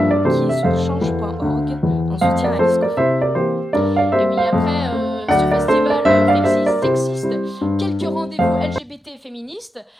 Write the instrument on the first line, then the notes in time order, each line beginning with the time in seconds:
grand piano
Already playing: G2 A#3 D4
0.11 D5
0.25 C3 E3 A3 D4 G4 A4 C5
0.49 E5
0.63 F1 F2 A4 C5 F5
1.01 E2 E3
1.42 D2 D3
1.83 E2 E3
2.21 F2 A3 C5 F5
2.44 A#4 D5
2.59 F3 A3 C4 A4 C5
2.82 A#4 D5
2.97 C3 E4 C5 E5
3.21 A#4 D5
3.35 E3 A#3 C4 G4 C5
3.73 G2 A#4 D5
3.97 D5 F5
4.12 G3 A#3 C4 C5 E5
4.37 C5 F5
4.53 F2 A3
4.92 A3 C4
5.28 D2 F#3 D5 F#5
5.52 A#4 D5
5.68 A3 C4 D4 A4 C5
5.90 A#4 D5
6.05 G2 A#3 C5 E5
6.28 D5 F5
6.44 G3 A#3 D4 C5 E5
6.66 A#4 D5
6.82 C3 E4 G4 C5
7.23 G3 C4 E4
7.61 G2
8.01 G3 C4 E4
8.39 F2 A3 C5 F5